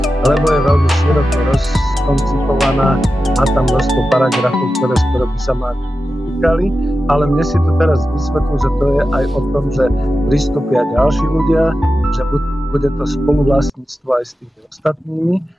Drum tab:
HH |x-x-x---x---x-xx|x-x-x---x---x-xx|x-x-x---x---x-x-|----------------|
CP |--------x-------|--------x-------|--------x-------|----------------|
SD |---r------------|----------------|---r--r---------|----------------|
BD |------o-------o-|o-----------o---|--------------o-|----------------|

HH |----------------|----------------|----------------|----------------|
CP |----------------|----------------|----------------|----------------|
SD |----------------|----------------|----------------|----------------|
BD |----------------|----------------|----------------|----------------|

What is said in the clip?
lebo je veľmi široko rozkoncipovaná, má tam množstvo paragrafov, ktoré skoro by sa ma netýkali, ale mne si to teraz vysvetlil, že to je aj o tom, že pristúpia ďalší ľudia, že bude to spoluvlastníctvo aj s tými ostatnými.